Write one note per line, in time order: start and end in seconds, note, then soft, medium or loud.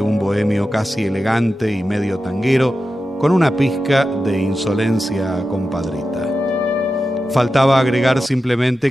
0.00 1.33 C#3 medium
0.00 1.33 B3 medium
0.00 1.34 B3 medium
0.00 0.24 C#5 medium
0.22 0.71 B4 medium
0.69 1.19 A#4 medium
1.17 1.62 G#4 medium
1.62 7.30 F#2 medium
1.62 2.99 A#3 medium
1.62 4.34 A#3 medium
1.62 2.55 F#4 medium
2.54 2.84 G#4 medium
2.97 4.38 C#4 medium
2.97 3.91 A#4 medium
3.90 4.38 G#4 medium
4.36 7.36 A3 medium
4.36 5.93 D4 medium
4.36 5.63 A4 medium
5.91 6.42 C4 medium
5.91 7.37 D5 loud
6.40 6.87 B3 medium
6.88 7.36 A3 medium
7.34 8.26 F#2 medium
7.34 8.26 A#3 medium
7.34 8.26 C#4 medium
7.34 8.26 C#5 medium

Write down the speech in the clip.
un bohemio casi elegante y medio tanguero, con una pizca de insolencia compadrita. Faltaba agregar simplemente